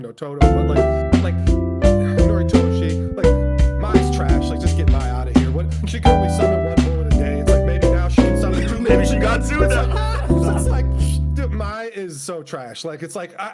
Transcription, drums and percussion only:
0, 0, Header, 1, 2, 480
1, 0, Start_track
1, 0, Tempo, 705882
1, 280, Time_signature, 4, 2, 24, 8
1, 9165, End_track
2, 0, Start_track
2, 0, Title_t, "Drums"
2, 283, Note_on_c, 9, 42, 70
2, 284, Note_on_c, 9, 36, 101
2, 351, Note_off_c, 9, 42, 0
2, 352, Note_off_c, 9, 36, 0
2, 523, Note_on_c, 9, 42, 72
2, 591, Note_off_c, 9, 42, 0
2, 765, Note_on_c, 9, 42, 69
2, 770, Note_on_c, 9, 38, 94
2, 833, Note_off_c, 9, 42, 0
2, 838, Note_off_c, 9, 38, 0
2, 998, Note_on_c, 9, 42, 56
2, 999, Note_on_c, 9, 36, 73
2, 1066, Note_off_c, 9, 42, 0
2, 1067, Note_off_c, 9, 36, 0
2, 1249, Note_on_c, 9, 36, 76
2, 1255, Note_on_c, 9, 42, 77
2, 1317, Note_off_c, 9, 36, 0
2, 1323, Note_off_c, 9, 42, 0
2, 1483, Note_on_c, 9, 42, 68
2, 1487, Note_on_c, 9, 36, 84
2, 1551, Note_off_c, 9, 42, 0
2, 1555, Note_off_c, 9, 36, 0
2, 1722, Note_on_c, 9, 42, 79
2, 1729, Note_on_c, 9, 38, 111
2, 1790, Note_off_c, 9, 42, 0
2, 1797, Note_off_c, 9, 38, 0
2, 1967, Note_on_c, 9, 42, 66
2, 2035, Note_off_c, 9, 42, 0
2, 2202, Note_on_c, 9, 42, 73
2, 2203, Note_on_c, 9, 36, 95
2, 2270, Note_off_c, 9, 42, 0
2, 2271, Note_off_c, 9, 36, 0
2, 2437, Note_on_c, 9, 42, 71
2, 2444, Note_on_c, 9, 36, 83
2, 2505, Note_off_c, 9, 42, 0
2, 2512, Note_off_c, 9, 36, 0
2, 2680, Note_on_c, 9, 42, 65
2, 2685, Note_on_c, 9, 38, 101
2, 2748, Note_off_c, 9, 42, 0
2, 2753, Note_off_c, 9, 38, 0
2, 2913, Note_on_c, 9, 42, 57
2, 2917, Note_on_c, 9, 36, 71
2, 2981, Note_off_c, 9, 42, 0
2, 2985, Note_off_c, 9, 36, 0
2, 3172, Note_on_c, 9, 42, 90
2, 3240, Note_off_c, 9, 42, 0
2, 3316, Note_on_c, 9, 36, 80
2, 3324, Note_on_c, 9, 38, 33
2, 3384, Note_off_c, 9, 36, 0
2, 3392, Note_off_c, 9, 38, 0
2, 3400, Note_on_c, 9, 42, 75
2, 3468, Note_off_c, 9, 42, 0
2, 3636, Note_on_c, 9, 42, 82
2, 3642, Note_on_c, 9, 38, 109
2, 3704, Note_off_c, 9, 42, 0
2, 3710, Note_off_c, 9, 38, 0
2, 3885, Note_on_c, 9, 42, 66
2, 3953, Note_off_c, 9, 42, 0
2, 4117, Note_on_c, 9, 42, 79
2, 4121, Note_on_c, 9, 36, 103
2, 4185, Note_off_c, 9, 42, 0
2, 4189, Note_off_c, 9, 36, 0
2, 4360, Note_on_c, 9, 42, 73
2, 4428, Note_off_c, 9, 42, 0
2, 4603, Note_on_c, 9, 42, 73
2, 4608, Note_on_c, 9, 38, 96
2, 4671, Note_off_c, 9, 42, 0
2, 4676, Note_off_c, 9, 38, 0
2, 4832, Note_on_c, 9, 42, 62
2, 4836, Note_on_c, 9, 36, 87
2, 4900, Note_off_c, 9, 42, 0
2, 4904, Note_off_c, 9, 36, 0
2, 5085, Note_on_c, 9, 36, 82
2, 5086, Note_on_c, 9, 42, 85
2, 5153, Note_off_c, 9, 36, 0
2, 5154, Note_off_c, 9, 42, 0
2, 5316, Note_on_c, 9, 42, 74
2, 5324, Note_on_c, 9, 36, 82
2, 5384, Note_off_c, 9, 42, 0
2, 5392, Note_off_c, 9, 36, 0
2, 5555, Note_on_c, 9, 42, 76
2, 5561, Note_on_c, 9, 38, 109
2, 5623, Note_off_c, 9, 42, 0
2, 5629, Note_off_c, 9, 38, 0
2, 5802, Note_on_c, 9, 42, 71
2, 5870, Note_off_c, 9, 42, 0
2, 9165, End_track
0, 0, End_of_file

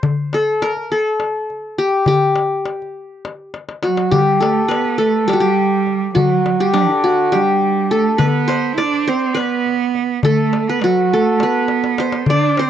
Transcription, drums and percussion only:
0, 0, Header, 1, 2, 480
1, 0, Start_track
1, 0, Tempo, 583090
1, 35, Time_signature, 7, 3, 24, 8
1, 10451, End_track
2, 0, Start_track
2, 0, Title_t, "Darbuka"
2, 25, Note_on_c, 9, 64, 89
2, 107, Note_off_c, 9, 64, 0
2, 271, Note_on_c, 9, 63, 65
2, 354, Note_off_c, 9, 63, 0
2, 511, Note_on_c, 9, 63, 65
2, 594, Note_off_c, 9, 63, 0
2, 632, Note_on_c, 9, 62, 22
2, 714, Note_off_c, 9, 62, 0
2, 742, Note_on_c, 9, 62, 23
2, 824, Note_off_c, 9, 62, 0
2, 986, Note_on_c, 9, 63, 64
2, 1068, Note_off_c, 9, 63, 0
2, 1234, Note_on_c, 9, 62, 21
2, 1317, Note_off_c, 9, 62, 0
2, 1467, Note_on_c, 9, 62, 22
2, 1550, Note_off_c, 9, 62, 0
2, 1697, Note_on_c, 9, 64, 89
2, 1779, Note_off_c, 9, 64, 0
2, 1939, Note_on_c, 9, 63, 66
2, 2021, Note_off_c, 9, 63, 0
2, 2186, Note_on_c, 9, 63, 61
2, 2268, Note_off_c, 9, 63, 0
2, 2321, Note_on_c, 9, 62, 20
2, 2403, Note_off_c, 9, 62, 0
2, 2675, Note_on_c, 9, 63, 62
2, 2757, Note_off_c, 9, 63, 0
2, 2913, Note_on_c, 9, 63, 53
2, 2996, Note_off_c, 9, 63, 0
2, 3035, Note_on_c, 9, 62, 63
2, 3117, Note_off_c, 9, 62, 0
2, 3150, Note_on_c, 9, 63, 68
2, 3232, Note_off_c, 9, 63, 0
2, 3271, Note_on_c, 9, 62, 76
2, 3354, Note_off_c, 9, 62, 0
2, 3393, Note_on_c, 9, 64, 80
2, 3475, Note_off_c, 9, 64, 0
2, 3642, Note_on_c, 9, 63, 74
2, 3725, Note_off_c, 9, 63, 0
2, 3880, Note_on_c, 9, 63, 74
2, 3962, Note_off_c, 9, 63, 0
2, 3996, Note_on_c, 9, 62, 27
2, 4078, Note_off_c, 9, 62, 0
2, 4119, Note_on_c, 9, 62, 27
2, 4201, Note_off_c, 9, 62, 0
2, 4358, Note_on_c, 9, 63, 63
2, 4441, Note_off_c, 9, 63, 0
2, 4600, Note_on_c, 9, 62, 25
2, 4683, Note_off_c, 9, 62, 0
2, 4832, Note_on_c, 9, 62, 29
2, 4914, Note_off_c, 9, 62, 0
2, 5074, Note_on_c, 9, 64, 88
2, 5156, Note_off_c, 9, 64, 0
2, 5316, Note_on_c, 9, 63, 67
2, 5398, Note_off_c, 9, 63, 0
2, 5547, Note_on_c, 9, 63, 66
2, 5630, Note_off_c, 9, 63, 0
2, 5675, Note_on_c, 9, 62, 25
2, 5757, Note_off_c, 9, 62, 0
2, 5803, Note_on_c, 9, 62, 26
2, 5885, Note_off_c, 9, 62, 0
2, 6033, Note_on_c, 9, 63, 61
2, 6115, Note_off_c, 9, 63, 0
2, 6272, Note_on_c, 9, 62, 25
2, 6354, Note_off_c, 9, 62, 0
2, 6511, Note_on_c, 9, 62, 25
2, 6593, Note_off_c, 9, 62, 0
2, 6744, Note_on_c, 9, 64, 101
2, 6827, Note_off_c, 9, 64, 0
2, 6990, Note_on_c, 9, 63, 63
2, 7072, Note_off_c, 9, 63, 0
2, 7229, Note_on_c, 9, 63, 62
2, 7311, Note_off_c, 9, 63, 0
2, 7357, Note_on_c, 9, 62, 27
2, 7439, Note_off_c, 9, 62, 0
2, 7478, Note_on_c, 9, 62, 28
2, 7561, Note_off_c, 9, 62, 0
2, 7714, Note_on_c, 9, 63, 59
2, 7796, Note_off_c, 9, 63, 0
2, 7955, Note_on_c, 9, 62, 29
2, 8038, Note_off_c, 9, 62, 0
2, 8190, Note_on_c, 9, 62, 30
2, 8272, Note_off_c, 9, 62, 0
2, 8422, Note_on_c, 9, 64, 101
2, 8504, Note_off_c, 9, 64, 0
2, 8668, Note_on_c, 9, 63, 66
2, 8751, Note_off_c, 9, 63, 0
2, 8904, Note_on_c, 9, 63, 65
2, 8986, Note_off_c, 9, 63, 0
2, 9030, Note_on_c, 9, 62, 30
2, 9112, Note_off_c, 9, 62, 0
2, 9157, Note_on_c, 9, 62, 30
2, 9240, Note_off_c, 9, 62, 0
2, 9384, Note_on_c, 9, 63, 66
2, 9467, Note_off_c, 9, 63, 0
2, 9617, Note_on_c, 9, 63, 53
2, 9699, Note_off_c, 9, 63, 0
2, 9745, Note_on_c, 9, 62, 66
2, 9827, Note_off_c, 9, 62, 0
2, 9865, Note_on_c, 9, 63, 75
2, 9947, Note_off_c, 9, 63, 0
2, 9981, Note_on_c, 9, 62, 82
2, 10063, Note_off_c, 9, 62, 0
2, 10096, Note_on_c, 9, 64, 94
2, 10178, Note_off_c, 9, 64, 0
2, 10351, Note_on_c, 9, 63, 68
2, 10433, Note_off_c, 9, 63, 0
2, 10451, End_track
0, 0, End_of_file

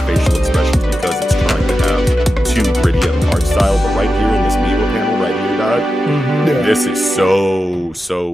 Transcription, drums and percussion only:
0, 0, Header, 1, 2, 480
1, 0, Start_track
1, 0, Key_signature, 1, "major"
1, 0, Tempo, 382166
1, 922, Time_signature, 4, 2, 24, 8
1, 10327, End_track
2, 0, Start_track
2, 0, Title_t, "Drums"
2, 201, Note_on_c, 9, 42, 67
2, 327, Note_off_c, 9, 42, 0
2, 330, Note_on_c, 9, 37, 67
2, 330, Note_on_c, 9, 42, 51
2, 331, Note_on_c, 9, 36, 102
2, 385, Note_off_c, 9, 42, 0
2, 385, Note_on_c, 9, 42, 65
2, 440, Note_off_c, 9, 42, 0
2, 440, Note_on_c, 9, 42, 83
2, 455, Note_off_c, 9, 37, 0
2, 456, Note_off_c, 9, 36, 0
2, 566, Note_off_c, 9, 42, 0
2, 680, Note_on_c, 9, 42, 65
2, 805, Note_off_c, 9, 42, 0
2, 920, Note_on_c, 9, 42, 82
2, 921, Note_on_c, 9, 36, 118
2, 1046, Note_off_c, 9, 42, 0
2, 1047, Note_off_c, 9, 36, 0
2, 1160, Note_on_c, 9, 42, 69
2, 1285, Note_off_c, 9, 42, 0
2, 1289, Note_on_c, 9, 42, 49
2, 1343, Note_off_c, 9, 42, 0
2, 1343, Note_on_c, 9, 42, 62
2, 1400, Note_off_c, 9, 42, 0
2, 1400, Note_on_c, 9, 42, 84
2, 1526, Note_off_c, 9, 42, 0
2, 1530, Note_on_c, 9, 42, 60
2, 1641, Note_off_c, 9, 42, 0
2, 1641, Note_on_c, 9, 42, 67
2, 1767, Note_off_c, 9, 42, 0
2, 1881, Note_on_c, 9, 39, 115
2, 1881, Note_on_c, 9, 42, 77
2, 2006, Note_off_c, 9, 39, 0
2, 2006, Note_off_c, 9, 42, 0
2, 2121, Note_on_c, 9, 37, 83
2, 2121, Note_on_c, 9, 42, 67
2, 2246, Note_off_c, 9, 37, 0
2, 2246, Note_off_c, 9, 42, 0
2, 2250, Note_on_c, 9, 42, 50
2, 2307, Note_off_c, 9, 42, 0
2, 2307, Note_on_c, 9, 42, 67
2, 2361, Note_off_c, 9, 42, 0
2, 2361, Note_on_c, 9, 42, 80
2, 2487, Note_off_c, 9, 42, 0
2, 2601, Note_on_c, 9, 42, 68
2, 2727, Note_off_c, 9, 42, 0
2, 2840, Note_on_c, 9, 42, 88
2, 2841, Note_on_c, 9, 36, 110
2, 2966, Note_off_c, 9, 42, 0
2, 2967, Note_off_c, 9, 36, 0
2, 2971, Note_on_c, 9, 37, 80
2, 3081, Note_on_c, 9, 42, 69
2, 3096, Note_off_c, 9, 37, 0
2, 3207, Note_off_c, 9, 42, 0
2, 3209, Note_on_c, 9, 42, 51
2, 3265, Note_off_c, 9, 42, 0
2, 3265, Note_on_c, 9, 42, 67
2, 3322, Note_off_c, 9, 42, 0
2, 3322, Note_on_c, 9, 42, 85
2, 3447, Note_off_c, 9, 42, 0
2, 3450, Note_on_c, 9, 42, 64
2, 3561, Note_off_c, 9, 42, 0
2, 3561, Note_on_c, 9, 36, 62
2, 3561, Note_on_c, 9, 42, 67
2, 3686, Note_off_c, 9, 42, 0
2, 3687, Note_off_c, 9, 36, 0
2, 3799, Note_on_c, 9, 39, 107
2, 3799, Note_on_c, 9, 42, 81
2, 3925, Note_off_c, 9, 39, 0
2, 3925, Note_off_c, 9, 42, 0
2, 4040, Note_on_c, 9, 42, 69
2, 4165, Note_off_c, 9, 42, 0
2, 4170, Note_on_c, 9, 36, 107
2, 4170, Note_on_c, 9, 37, 63
2, 4170, Note_on_c, 9, 42, 54
2, 4225, Note_off_c, 9, 42, 0
2, 4225, Note_on_c, 9, 42, 69
2, 4280, Note_off_c, 9, 42, 0
2, 4280, Note_on_c, 9, 42, 87
2, 4295, Note_off_c, 9, 37, 0
2, 4296, Note_off_c, 9, 36, 0
2, 4405, Note_off_c, 9, 42, 0
2, 4520, Note_on_c, 9, 49, 90
2, 4521, Note_on_c, 9, 36, 117
2, 4645, Note_off_c, 9, 49, 0
2, 4646, Note_off_c, 9, 36, 0
2, 10327, End_track
0, 0, End_of_file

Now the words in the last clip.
facial expressions because it's trying to have too gritty of an art style. But right here in this Miwa panel, right here, dog, Mm-hmm. Yeah. this is so so